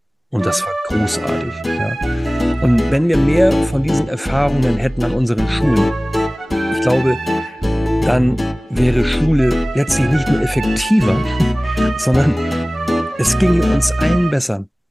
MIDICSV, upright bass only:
0, 0, Header, 1, 2, 480
1, 0, Start_track
1, 0, Tempo, 374298
1, 1154, Time_signature, 3, 2, 24, 8
1, 18358, End_track
2, 0, Start_track
2, 0, Title_t, "Upright bass"
2, 0, Program_c, 0, 32
2, 1151, Note_on_c, 0, 40, 73
2, 2302, Note_off_c, 0, 40, 0
2, 2578, Note_on_c, 0, 35, 84
2, 3733, Note_off_c, 0, 35, 0
2, 4023, Note_on_c, 0, 33, 80
2, 5176, Note_off_c, 0, 33, 0
2, 5459, Note_on_c, 0, 28, 88
2, 6614, Note_off_c, 0, 28, 0
2, 6904, Note_on_c, 0, 33, 80
2, 8058, Note_off_c, 0, 33, 0
2, 8341, Note_on_c, 0, 40, 73
2, 9497, Note_off_c, 0, 40, 0
2, 9769, Note_on_c, 0, 33, 85
2, 10931, Note_off_c, 0, 33, 0
2, 11225, Note_on_c, 0, 28, 82
2, 12382, Note_off_c, 0, 28, 0
2, 12671, Note_on_c, 0, 30, 83
2, 13826, Note_off_c, 0, 30, 0
2, 14100, Note_on_c, 0, 35, 80
2, 15259, Note_off_c, 0, 35, 0
2, 15555, Note_on_c, 0, 40, 85
2, 16706, Note_off_c, 0, 40, 0
2, 16991, Note_on_c, 0, 35, 84
2, 18142, Note_off_c, 0, 35, 0
2, 18358, End_track
0, 0, End_of_file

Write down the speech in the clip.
Und das hm. war großartig, ja. Und wenn wir mehr von diesen Erfahrungen hätten an unseren Schulen, ich glaube, dann wäre Schule letztlich nicht nur effektiver, sondern es ginge uns allen besser.